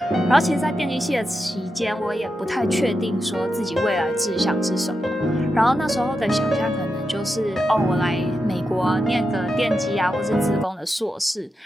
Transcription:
Already playing: C3 F5
0.10 G#2 F3 F#3 A#3 C4 F#5
1.81 C5
2.02 A#4
2.24 G#4
2.46 F#4
2.61 G#2 F#3
2.66 A#3 C4
2.72 F4
3.34 A#4
3.76 C5
3.98 A#4
4.36 F#3 G#3 A#3 D#4
5.04 C5
5.20 C#2 G#2 D#3 A#3
5.24 B3 F4
5.89 C#5
6.27 G#2 C#3 G#3 A#3 D#4 D#5
6.51 C#5
7.56 D#5
7.76 C#2 G#2 B2 D#3 A#3 F4
8.82 G#2 C#3 G#3 A#3 D#4
9.06 F5
9.48 D#5
9.71 C#5
10.13 C5
10.31 C#2 G#2 D#3 G#3 B3 B4 F5

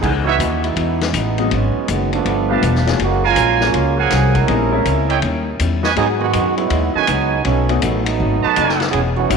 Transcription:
0.00 C#2 C#3 E3 B3 D#4 G#4, kick, crash
0.05 B3 D#4
0.24 E3 B3 D#4 F#4 B4 C#5 E5
0.39 D#2 C#3 E3 B3 D#4, hi-hat pedal, ride
0.63 G#3 B3 D#4 E4, ride
0.76 E2 C#3 E3 B3 D#4, ride
1.01 E3 G#3 B3 C#4, snare, ride
1.13 A1 C#3 E3 G#3 B3 D#4, hi-hat pedal, ride
1.38 F#3 G#3 A#3 B3 D#4, ride
1.50 G#1 G#2 F#3 G#3 B3 C#4 D#4, ride
1.76 muted upright bass stroke
1.87 F#1 G#2 D#3 F#3 G#3 B3 D#4, hi-hat pedal, ride
2.13 F3 A3 B3 D4, ride
2.25 G1 G3 B3 F4 A4, ride
2.49 G3 A3 B3 D4 F4 G4 B4 F5 A5
2.62 E1 G3 B3 F4 A4, hi-hat pedal, ride
2.75 snare
2.86 F#3 G#3 A#3 C#4 F4, snare, ride
2.98 F#1 F#3 G#3 A#3 F4 F#4 G#4, ride
3.02 C#3
3.24 G#3 A#3 C#4 F4 A#4 F5 G#5
3.36 A#1 F#3 A#3 F4 G#4, hi-hat pedal, ride
3.60 F#3 G#3 A#3 C#4 F4, snare
3.73 C#2 F#3 A#3 F4 G#4, ride
3.98 F3 A#3 C#4 G#4 A#4 F5 F#5 G#5
4.10 C2 F#3 A#3 F4 G#4, snare, hi-hat pedal, ride
4.35 G#3 C#4 E4 A#4, kick, ride
4.47 A#1 A#2 G3 G#3 A3 B3 C4 C#4 D#4 E4, ride
4.72 G#3 A#3 C4 C#4 E4
4.85 C#2 A#2 G#3 C#4 E4, hi-hat pedal, ride
5.09 E4 C#5 D#5 G5, ride
5.21 D#2 D#3 G3 C#4 E4, ride
5.59 E2 D#3 G3 C#4 E4, hi-hat pedal, ride
5.83 F#4 B4 D#5 G#5, snare
5.95 G#2 F#3 G#3 B3 D#4 F#4 G#4 D#5, ride
6.19 D#3 G#3 B3 F#4
6.33 F#2 G#2 F#3 B3 D#4, hi-hat pedal, ride
6.57 F#3 G#3 B3 E4, ride
6.69 D#2 G#2 F#3 B3 D#4, ride
6.94 D#3 F#3 A3 C#4 F#4 B4 D#5 G#5, muted upright bass stroke
7.07 C#2 G#2 F#3 G#3 B3 D#4, hi-hat pedal, ride
7.44 B1 B2 F#3 A3 B3 C#4, ride
7.48 D#4
7.69 A3 B3 C#4 D#4 F#4, ride
7.81 A1 B2 D#3 F#3 A3 B3 D#4, hi-hat pedal, ride
8.04 F#3 A3 B3 D#4, ride
8.19 G#1 B2 F#3 A3 D#4
8.42 F#4 B4 D#5 A5, muted upright bass stroke
8.56 F#1 B2 F#3 A3 D#4, hi-hat pedal, ride
8.69 snare
8.80 snare, ride
8.90 E1 E3 B3 C#4 G#4, ride
8.95 G#4
9.17 E3 B3 C#4 F#4
9.29 G#1 E3 G#3 B3 C#4 E4 F#4 G#4, hi-hat pedal, ride

